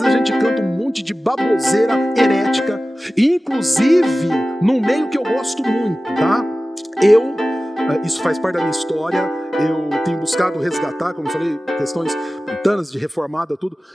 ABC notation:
X:1
M:4/4
L:1/16
Q:"Swing 16ths" 1/4=112
K:Clyd
V:1 name="Ukulele"
[CEGc]2 [CEGc] [CEc]6- [CEc] [CEGc]2 [CEGc]2 [CEGc]2 | [CEGc]2 [CEGc] [CEc]6- [CEc] [CEGc]2 [CEGc]2 [CEGc]2 | [C=FGA]4 [CFGA]3 [CFGA]3 [CFGA]3 [CFA] [CEGA]2- | [CEGA]4 [CEGA]3 [CEGA]3 [CEGA]3 [CEA]3 |
[DEGB]4 [DEGB]3 [DEGB]3 [DEGB]3 [DEB]3 | [DFAc]4 [DFAc]3 [DFAc]3 [DFAc]3 [DFc]3 |]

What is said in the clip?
vezes a gente canta um monte de baboseira herética, inclusive num meio que eu gosto muito, tá? Eu isso faz parte da minha história. Eu tenho buscado resgatar, como eu falei, questões britanas, de reformada, tudo.